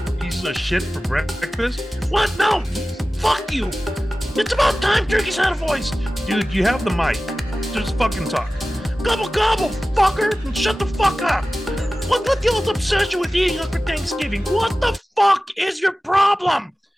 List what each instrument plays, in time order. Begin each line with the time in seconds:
Already playing: analog synth bass C2, analog synth pad C4 F4
0.06 synth stab D#4 G4 G#4 C5, kick, closed hi-hat, maracas
0.21 cross-stick, maracas
0.31 analog synth bass F2, open hi-hat, maracas
0.45 synth stab D#4 G4 G#4 D#5, closed hi-hat, maracas
0.55 finger snap, kick, closed hi-hat, maracas
0.69 analog synth bass F2, maracas
0.80 synth stab D#4 G4 G#4 C5, open hi-hat, maracas
0.94 closed hi-hat, maracas
1.04 analog synth bass F2, kick, closed hi-hat, maracas
1.18 synth stab D#4 G4 G#4 C5, maracas
1.29 cross-stick, open hi-hat, maracas
1.43 closed hi-hat, maracas
1.53 analog synth bass F2, finger snap, kick, closed hi-hat, maracas
1.67 closed hi-hat, maracas
1.77 synth stab D#4 G4 G#4 C5, open hi-hat, maracas
1.92 analog synth bass C2, closed hi-hat, maracas
2.02 synth stab D#4 G4 G#4 C5, kick, closed hi-hat, maracas
2.16 cross-stick, closed hi-hat, maracas
2.26 analog synth bass F2, open hi-hat, maracas
2.40 synth stab D#4 G4 G#4 C5, closed hi-hat, maracas
2.51 finger snap, kick, closed hi-hat, maracas
2.65 analog synth bass F2, open hi-hat, maracas
2.75 synth stab D#4 G4 G#4 C5, open hi-hat, maracas
2.88 closed hi-hat, maracas
2.99 analog synth bass F2, synth stab D#4 G4 G#4 C5, kick, closed hi-hat, maracas
3.13 closed hi-hat, maracas
3.24 synth stab D#4 G4 G#4 D5, open hi-hat, maracas
3.38 synth stab D#4 G4 G#4 D#5, finger snap, closed hi-hat, maracas
3.48 analog synth bass F1, finger snap, kick, closed hi-hat, maracas
3.62 cross-stick, closed hi-hat, maracas
3.72 synth stab D#4 G4 G#4 C5, open hi-hat, maracas
3.86 analog synth bass F2, synth stab D#4 G4 G#4 D5, cross-stick, closed hi-hat, maracas
3.96 analog synth pad D#3 A#3 C5 D5, synth stab A#3 D4 D#4 G4, kick, closed hi-hat, maracas
4.11 cross-stick, maracas
4.21 analog synth bass C2, open hi-hat, high bongo, maracas
4.35 synth stab A#3 D4 D#4 C5, closed hi-hat, maracas
4.46 finger snap, kick, closed hi-hat, maracas
4.60 analog synth bass C2, maracas
4.70 synth stab A#3 D4 D#4 G4, open hi-hat, low conga, maracas
4.84 closed hi-hat, low conga, maracas
4.95 analog synth bass C2, kick, closed hi-hat, high conga, maracas
5.08 synth stab A#3 D4 D#4 G4, maracas
5.19 cross-stick, open hi-hat, maracas
5.33 closed hi-hat, high bongo, maracas
5.43 analog synth bass C2, finger snap, kick, closed hi-hat, maracas
5.57 closed hi-hat, maracas
5.67 synth stab A#3 D4 D#4 G4, open hi-hat, low conga, maracas
5.82 analog synth bass G1, closed hi-hat, maracas
5.92 synth stab A#3 D4 D#4 G4, kick, closed hi-hat, maracas
6.06 cross-stick, maracas
6.17 analog synth bass C2, open hi-hat, maracas
6.30 synth stab A#3 D4 D#4 G4, closed hi-hat, maracas
6.41 finger snap, kick, closed hi-hat, maracas
6.54 analog synth bass C2, closed hi-hat, maracas
6.65 synth stab A#3 D4 D#4 G4, open hi-hat, maracas
6.79 closed hi-hat, low conga, maracas
6.89 analog synth bass C2, synth stab A#3 D4 D#4 G4, kick, closed hi-hat, maracas
7.04 closed hi-hat, high bongo, maracas
7.14 open hi-hat, maracas
7.28 synth stab A#3 D4 D#4 G4, finger snap, closed hi-hat, maracas
7.39 analog synth bass C2, finger snap, kick, closed hi-hat, maracas
7.52 synth stab A#3 D4 D#4 G4, cross-stick, closed hi-hat, high bongo, maracas
7.63 open hi-hat, maracas
7.77 analog synth bass G1, cross-stick, closed hi-hat, high bongo, maracas
7.87 synth stab A#3 D4 D#4 G4, kick, closed hi-hat, maracas
8.01 cross-stick, maracas
8.12 analog synth bass C2, open hi-hat, high bongo, maracas
8.25 synth stab A#3 D4 D#4 C5, closed hi-hat, maracas
8.36 finger snap, kick, closed hi-hat, maracas
8.50 analog synth bass C2, maracas
8.60 synth stab A#3 D4 D#4 G4, open hi-hat, low conga, maracas
8.74 closed hi-hat, low conga, maracas
8.84 analog synth bass C2, kick, closed hi-hat, high conga, maracas
8.98 synth stab A#3 D4 D#4 G4, maracas
9.09 cross-stick, open hi-hat, maracas
9.23 closed hi-hat, high bongo, maracas
9.33 analog synth bass C2, finger snap, kick, closed hi-hat, maracas
9.48 closed hi-hat, maracas
9.58 synth stab A#3 D4 D#4 G4, open hi-hat, low conga, maracas
9.72 analog synth bass G1, closed hi-hat, maracas
9.82 synth stab A#3 D4 D#4 G4, kick, closed hi-hat, maracas
9.97 cross-stick, maracas
10.06 analog synth bass C2, open hi-hat, maracas
10.20 synth stab A#3 D4 D#4 G4, closed hi-hat, maracas
10.31 finger snap, kick, closed hi-hat, high conga, maracas
10.45 analog synth bass C2, closed hi-hat, maracas
10.55 synth stab A#3 D4 D#4 G4, open hi-hat, maracas
10.69 closed hi-hat, low conga, maracas
10.80 analog synth bass C2, synth stab A#3 D4 D#4 G4, kick, closed hi-hat, maracas
10.94 closed hi-hat, high bongo, maracas
11.04 synth stab A#3 D4 D#4 A#4, open hi-hat, high conga, maracas
11.18 synth stab A#3 D4 D#4 C5, finger snap, closed hi-hat, maracas
11.29 analog synth bass C2, finger snap, kick, closed hi-hat, maracas
11.43 cross-stick, closed hi-hat, high bongo, maracas
11.53 synth stab A#3 D4 D#4 G4, open hi-hat, maracas
11.67 analog synth bass F1, synth stab A#3 D4 D#4 A#4, cross-stick, closed hi-hat, high bongo, maracas
11.77 synth stab D#4 G4 G#4 C5, analog synth pad D#4 F4, kick, closed hi-hat, maracas
11.91 cross-stick, maracas
12.02 analog synth bass F2, open hi-hat, high bongo, maracas
12.16 synth stab D#4 G4 G#4 D#5, closed hi-hat, maracas
12.26 finger snap, kick, closed hi-hat, maracas
12.40 analog synth bass F2, maracas
12.50 synth stab D#4 G4 G#4 C5, open hi-hat, low conga, maracas
12.64 closed hi-hat, low conga, maracas
12.75 analog synth bass F2, kick, closed hi-hat, high conga, maracas
12.89 synth stab D#4 G4 G#4 C5, maracas
13.00 cross-stick, open hi-hat, maracas
13.13 closed hi-hat, high bongo, maracas
13.23 analog synth bass F2, finger snap, kick, closed hi-hat, maracas
13.38 closed hi-hat, maracas
13.48 synth stab D#4 G4 G#4 C5, open hi-hat, low conga, maracas
13.62 analog synth bass C2, closed hi-hat, maracas
13.72 synth stab D#4 G4 G#4 C5, kick, closed hi-hat, maracas
13.87 cross-stick, maracas
13.97 analog synth bass F2, open hi-hat, maracas
14.11 synth stab D#4 G4 G#4 C5, closed hi-hat, maracas
14.21 finger snap, kick, closed hi-hat, maracas
14.35 analog synth bass F2, closed hi-hat, maracas
14.45 synth stab D#4 G4 G#4 C5, open hi-hat, maracas
14.60 closed hi-hat, low conga, maracas
14.70 analog synth bass F2, synth stab D#4 G4 G#4 C5, kick, closed hi-hat, maracas
14.84 closed hi-hat, high bongo, maracas
14.95 open hi-hat, maracas